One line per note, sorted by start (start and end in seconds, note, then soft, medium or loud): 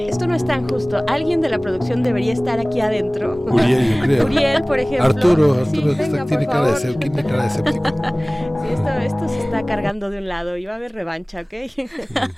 0.00 0.13 G#2 medium
0.00 0.11 G#3 soft
0.00 0.13 B3 soft
0.00 0.14 G#4 soft
0.00 0.13 E5 soft
0.00 0.14 B5 soft
0.00 0.13 G#6 soft
0.12 1.76 B1 medium
0.39 0.84 F#2 soft
0.68 1.12 G#4 soft
0.95 1.40 D#5 soft
1.23 1.69 G#4 soft
1.52 1.97 F#2 soft
1.80 3.48 B1 medium
2.09 2.55 B3 soft
2.37 2.83 G#4 soft
2.65 3.11 D#5 soft
2.94 3.40 G#4 soft
3.23 3.52 F#2 soft
3.50 5.30 C#2 medium
3.81 4.28 G#2 soft
4.12 4.59 G#4 soft
4.38 4.88 E5 soft
4.70 5.22 G#4 soft
5.02 5.35 G#2 soft
5.37 7.23 G#2 soft
5.67 6.19 D#3 soft
5.99 6.51 F#4 soft
6.31 6.83 D#5 soft
6.63 7.14 F#4 soft
6.95 7.26 D#3 soft
7.25 8.95 G#2 soft
7.25 7.49 B4 soft
7.39 7.64 G#5 medium
7.55 8.02 D#3 soft
7.55 7.79 B4 soft
7.71 7.85 A#4 soft
7.85 8.14 E3 soft
7.85 8.08 B4 soft
7.99 8.22 G#5 soft
8.13 8.59 D#3 soft
8.13 8.36 B4 soft
8.28 8.51 G#5 soft
8.41 8.87 B3 soft
8.41 8.64 B4 soft
8.55 8.79 G#5 soft
8.69 9.15 D#3 soft
8.69 8.93 B4 soft
8.85 9.08 G#5 soft
8.96 9.90 G#2 soft
8.96 9.20 B4 soft
9.12 9.35 G#5 soft
9.26 9.71 B3 soft
9.26 9.49 B4 soft
9.39 9.54 A#4 soft
9.53 9.82 C#4 soft
9.53 9.76 B4 soft
9.69 9.90 G#5 soft
9.83 9.90 D#3 soft
9.83 9.90 B4 soft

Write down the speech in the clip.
Esto no es tan justo. Alguien de la producción debería estar aquí adentro. Uriel, yo creo. Uriel, por ejemplo. Arturo, Sí, Arturo venga, por tiene, cara de, tiene cara de escéptico. Sí, esto, esto se está cargando de un lado y va a haber revancha, ¿ok?